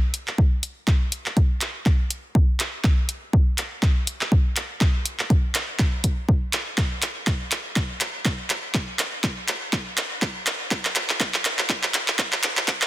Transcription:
0.14 closed hi-hat medium
0.28 clap soft
0.38 kick loud
0.63 closed hi-hat medium
0.88 kick loud
0.88 clap soft
1.12 closed hi-hat medium
1.26 clap soft
1.37 kick loud
1.37 closed hi-hat soft
1.61 clap medium
1.61 closed hi-hat medium
1.86 kick loud
1.86 clap soft
2.10 closed hi-hat medium
2.35 kick loud
2.60 clap medium
2.60 closed hi-hat medium
2.84 kick loud
2.84 clap medium
3.09 closed hi-hat medium
3.33 kick loud
3.58 clap medium
3.58 closed hi-hat medium
3.83 kick loud
3.83 clap medium
4.07 closed hi-hat medium
4.21 clap medium
4.32 kick loud
4.56 clap medium
4.56 closed hi-hat medium
4.81 kick loud
4.81 clap medium
5.06 closed hi-hat medium
5.19 clap medium
5.30 kick loud
5.30 closed hi-hat soft
5.55 clap medium
5.55 closed hi-hat medium
5.79 kick loud
5.79 clap medium
6.04 kick medium
6.04 closed hi-hat medium
6.29 kick loud
6.53 clap medium
6.53 closed hi-hat medium
6.78 kick loud
6.78 clap medium
7.02 clap medium
7.02 closed hi-hat medium
7.27 kick loud
7.27 clap medium
7.51 clap medium
7.51 closed hi-hat medium
7.76 kick loud
7.76 clap medium
8.01 clap medium
8.01 closed hi-hat medium
8.25 kick loud
8.25 clap medium
8.50 clap medium
8.50 closed hi-hat medium
8.74 kick loud
8.74 clap medium
8.99 clap medium
8.99 closed hi-hat medium
9.24 kick loud
9.24 clap medium
9.24 closed hi-hat soft
9.48 clap medium
9.48 closed hi-hat medium
9.73 kick loud
9.73 clap medium
9.97 clap medium
9.97 closed hi-hat medium
10.22 kick loud
10.22 clap medium
10.47 clap medium
10.47 closed hi-hat medium
10.71 kick loud
10.71 clap medium
10.85 clap medium
10.96 clap medium
10.96 closed hi-hat medium
11.09 clap medium
11.20 kick loud
11.20 clap medium
11.34 clap medium
11.45 clap medium
11.45 closed hi-hat medium
11.59 clap medium
11.70 kick loud
11.70 clap medium
11.83 clap medium
11.94 clap loud
11.94 closed hi-hat medium
12.08 clap medium
12.19 kick loud
12.19 clap medium
12.33 clap medium
12.43 clap loud
12.43 closed hi-hat medium
12.57 clap medium
12.68 kick loud
12.68 clap loud
12.82 clap medium

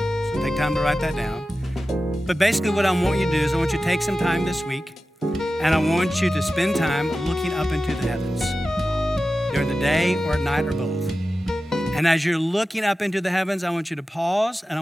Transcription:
0.00 0.31 G#1 medium
0.00 0.38 A#4 medium
0.33 0.70 E1 medium
0.33 0.57 D#3 soft
0.33 0.57 G#3 soft
0.33 0.57 C#4 soft
0.33 0.56 F#4 soft
0.33 0.57 A#4 medium
0.33 0.74 C5 medium
0.33 closed hi-hat soft
0.59 open hi-hat soft
0.72 1.32 F1 medium
0.72 0.97 C5 medium
0.72 open hi-hat soft
0.99 1.11 A#4 medium
1.11 1.48 G#4 medium
1.11 closed hi-hat soft
1.36 muted upright bass stroke soft
1.49 2.22 C2 medium
1.49 open hi-hat soft
1.63 snare soft
1.76 snare soft
1.88 2.10 F3 medium
1.88 2.11 A#3 medium
1.88 2.11 D#4 medium
1.88 2.11 G#4 medium
1.88 2.11 C5 medium
1.88 closed hi-hat soft
2.14 open hi-hat soft
2.26 2.99 F2 medium
2.26 open hi-hat soft
2.52 2.64 D#3 medium
2.52 2.64 G#3 medium
2.52 2.64 C#4 medium
2.52 2.64 F#4 medium
2.52 2.64 A#4 medium
2.65 3.02 G#4 medium
2.65 closed hi-hat soft
2.90 open hi-hat soft
3.03 3.76 C2 medium
3.03 3.26 F3 soft
3.03 3.26 A#3 soft
3.03 3.26 D#4 soft
3.03 3.27 G#4 soft
3.03 3.72 A#4 loud
3.03 3.27 C5 medium
3.03 open hi-hat soft
3.43 closed hi-hat soft
3.71 4.97 G#4 medium
3.81 4.53 A#1 medium
3.81 open hi-hat soft
4.19 4.41 D3 medium
4.19 4.42 G3 medium
4.19 4.42 C4 medium
4.19 4.42 F4 medium
4.19 4.42 A#4 medium
4.19 closed hi-hat soft
4.44 open hi-hat soft
4.58 open hi-hat soft
4.96 closed hi-hat soft
5.21 5.33 D#3 medium
5.21 5.33 G#3 medium
5.21 5.33 C#4 medium
5.21 5.33 F#4 medium
5.21 5.33 G#4 medium
5.21 open hi-hat soft
5.32 5.70 D#2 medium
5.32 ride medium
5.39 5.64 A#4 medium
5.63 5.99 B4 medium
5.71 6.08 F2 medium
5.71 5.94 D#3 medium
5.71 5.94 G#3 medium
5.71 5.94 C#4 medium
5.71 5.94 F#4 medium
5.71 5.95 A#4 medium
5.71 hi-hat pedal medium
5.71 ride medium
5.97 snare soft
5.97 ride soft
6.02 6.16 C#5 medium
6.09 6.46 F#2 medium
6.09 ride medium
6.15 6.54 D#5 medium
6.47 6.85 E2 medium
6.47 hi-hat pedal medium
6.47 ride medium
6.53 6.91 C#5 medium
6.74 6.86 C#3 medium
6.74 6.86 F#3 medium
6.74 6.86 B3 medium
6.74 6.86 E4 medium
6.74 6.86 G#4 medium
6.74 snare soft
6.74 ride soft
6.85 7.23 D#2 medium
6.85 ride medium
6.90 7.16 A#4 medium
7.12 8.28 F#4 medium
7.12 snare medium
7.25 7.61 D2 medium
7.25 hi-hat pedal soft
7.25 ride medium
7.50 ride soft
7.62 8.00 C#2 medium
7.62 ride medium
7.88 snare medium
8.01 8.38 A#1 medium
8.01 8.60 F#3 medium
8.01 8.61 B3 medium
8.01 8.60 E4 medium
8.01 8.61 A#4 medium
8.01 8.61 C#5 medium
8.01 hi-hat pedal medium
8.01 ride medium
8.40 8.76 F#1 medium
8.40 8.67 F#5 medium
8.40 snare soft
8.40 ride medium
8.65 9.18 D#5 loud
8.65 kick medium
8.77 9.15 G#1 medium
8.77 hi-hat pedal soft
8.77 ride medium
9.16 9.53 A#1 medium
9.16 9.52 C#5 medium
9.16 ride medium
9.50 9.57 A#4 medium
9.55 9.92 C#2 medium
9.55 10.13 D#3 medium
9.55 10.13 G#3 medium
9.55 10.13 C#4 medium
9.55 10.13 F#4 medium
9.55 9.95 B4 medium
9.55 10.13 C#5 medium
9.55 hi-hat pedal medium
9.55 ride medium
9.93 10.30 F#2 medium
9.93 10.70 A#4 medium
9.93 ride medium
10.31 10.68 D#2 medium
10.31 hi-hat pedal medium
10.31 ride medium
10.57 11.06 D#3 medium
10.57 11.06 G#3 medium
10.57 11.06 C#4 medium
10.57 11.06 F#4 medium
10.57 11.06 A#4 medium
10.70 11.07 G#2 medium
10.70 ride medium
11.08 11.45 F#2 medium
11.08 hi-hat pedal medium
11.08 ride medium
11.46 11.83 D#2 medium
11.46 11.59 A#4 medium
11.46 ride medium
11.71 11.83 D#3 medium
11.71 11.83 G#3 medium
11.71 11.83 C#4 medium
11.71 11.84 F#4 medium
11.71 11.99 B4 medium
11.71 11.84 B4 medium
11.71 snare soft
11.85 11.99 B1 medium
11.85 hi-hat pedal medium
11.85 ride medium

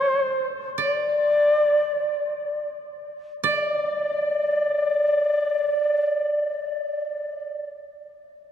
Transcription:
0.00 0.43 A4 medium
0.00 0.46 C5 medium
0.00 1.44 C5 medium
0.00 0.30 D5 soft
0.78 2.64 D5 medium
0.78 2.65 D5 medium
3.44 7.70 D5 medium

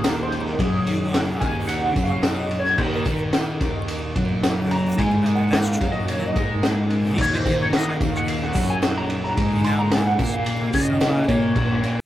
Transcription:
0.00 2.77 A#1 medium
0.00 0.55 D#2 medium
0.00 2.85 F2 medium
0.00 0.58 D#3 loud
0.00 2.74 G#3 medium
0.00 2.75 C#4 medium
0.00 2.74 G#4 medium
0.00 tambourine loud
0.04 0.23 A#4 medium
0.04 snare loud
0.04 ride loud
0.23 0.41 C5 medium
0.32 ride medium
0.32 tambourine soft
0.41 0.59 A#4 medium
0.46 snare soft
0.58 1.37 F#2 medium
0.58 1.40 F#3 loud
0.58 1.10 G#4 medium
0.58 kick loud
0.58 ride medium
0.58 tambourine soft
0.87 ride medium
0.87 tambourine medium
1.14 snare loud
1.14 ride loud
1.14 tambourine medium
1.40 1.93 D#2 medium
1.40 1.95 D#3 loud
1.40 1.67 G#5 loud
1.40 kick loud
1.40 ride medium
1.40 tambourine medium
1.67 2.06 F#5 medium
1.67 ride medium
1.67 tambourine medium
1.96 2.75 F#2 medium
1.96 2.78 F#3 loud
1.96 kick loud
1.96 ride medium
1.96 tambourine medium
2.03 2.22 F5 medium
2.22 2.59 D#5 medium
2.22 snare loud
2.22 ride medium
2.22 tambourine loud
2.51 ride medium
2.51 tambourine soft
2.60 2.79 C#5 medium
2.65 snare soft
2.78 11.56 A#1 medium
2.78 3.04 D#2 medium
2.78 3.05 D#3 loud
2.78 12.00 A#3 medium
2.78 11.53 D#4 medium
2.78 7.15 A#4 medium
2.78 2.83 C5 medium
2.78 kick loud
2.78 crash loud
2.96 3.24 A#4 medium
3.06 3.57 D#3 medium
3.06 3.60 D#4 loud
3.06 kick loud
3.06 ride medium
3.06 tambourine medium
3.33 snare loud
3.33 ride medium
3.33 tambourine medium
3.61 4.12 D#2 medium
3.61 4.15 D#3 loud
3.61 kick loud
3.61 snare soft
3.61 ride medium
3.61 tambourine medium
3.88 ride medium
3.88 tambourine medium
4.16 4.94 F#2 medium
4.16 4.98 F#3 loud
4.16 kick loud
4.16 ride medium
4.43 snare loud
4.43 ride loud
4.43 tambourine loud
4.71 5.00 A#5 loud
4.71 ride medium
4.71 tambourine soft
4.98 5.77 G#2 medium
4.98 5.80 G#3 loud
4.98 5.33 G#5 loud
4.98 kick medium
4.98 ride loud
5.26 ride medium
5.26 tambourine medium
5.35 5.55 F#5 medium
5.53 5.91 F5 medium
5.53 snare loud
5.53 ride loud
5.53 tambourine medium
5.81 6.32 F#2 medium
5.81 6.35 F#3 loud
5.81 kick loud
5.81 ride medium
5.81 tambourine medium
5.92 6.10 D#5 medium
6.08 6.27 C#5 medium
6.08 ride medium
6.08 tambourine medium
6.27 6.53 D#5 medium
6.36 7.14 G#2 medium
6.36 7.18 G#3 loud
6.36 kick loud
6.36 ride medium
6.36 tambourine medium
6.63 snare loud
6.63 ride medium
6.63 tambourine loud
6.90 ride medium
6.90 tambourine soft
7.05 snare soft
7.18 7.44 D#2 loud
7.18 7.45 D#3 loud
7.18 11.52 G#4 medium
7.18 7.33 C#5 medium
7.18 kick loud
7.18 crash loud
7.35 7.62 C5 medium
7.45 7.96 D#3 medium
7.45 8.00 D#4 loud
7.45 kick loud
7.45 ride medium
7.45 tambourine medium
7.62 7.67 C#5 medium
7.73 7.90 D#5 medium
7.73 snare loud
7.73 ride medium
7.73 tambourine medium
7.90 8.16 F5 medium
8.00 8.51 D#2 medium
8.00 8.55 D#3 loud
8.00 kick loud
8.00 ride medium
8.00 tambourine medium
8.17 8.28 F#5 medium
8.28 8.43 F5 medium
8.28 ride loud
8.28 tambourine medium
8.42 8.71 F#5 medium
8.42 snare soft
8.55 9.33 F#2 medium
8.55 9.37 F#3 medium
8.55 kick loud
8.55 ride medium
8.55 tambourine medium
8.70 8.77 G#5 loud
8.82 snare loud
8.82 ride loud
8.82 tambourine loud
8.98 9.05 A#5 loud
9.09 ride medium
9.09 tambourine soft
9.24 9.64 A#5 medium
9.24 snare soft
9.37 10.15 G#2 loud
9.37 10.19 G#3 loud
9.37 kick loud
9.37 ride loud
9.37 tambourine soft
9.64 9.70 C6 loud
9.64 ride medium
9.64 tambourine medium
9.79 9.93 A#5 loud
9.91 10.07 G#5 medium
9.91 snare loud
9.91 ride loud
9.91 tambourine medium
10.06 10.33 F#5 medium
10.19 10.70 A#2 medium
10.19 10.73 A#3 loud
10.19 kick loud
10.19 ride medium
10.19 tambourine medium
10.33 10.74 F5 medium
10.46 ride medium
10.46 tambourine medium
10.73 11.25 C#3 medium
10.73 11.28 C#4 medium
10.73 11.31 D#5 medium
10.73 kick loud
10.73 ride medium
10.73 tambourine medium
11.01 snare loud
11.01 ride medium
11.01 tambourine loud
11.28 11.54 A#2 medium
11.28 11.55 A#3 loud
11.28 12.00 C#5 medium
11.28 kick medium
11.28 ride medium
11.28 tambourine soft
11.55 11.81 A#1 medium
11.55 12.00 A#1 medium
11.55 11.82 A#2 loud
11.55 12.00 C#4 medium
11.55 12.00 F4 medium
11.55 kick loud
11.55 crash medium
11.83 12.00 A#2 medium
11.83 12.00 A#3 loud
11.83 ride medium
11.83 tambourine medium

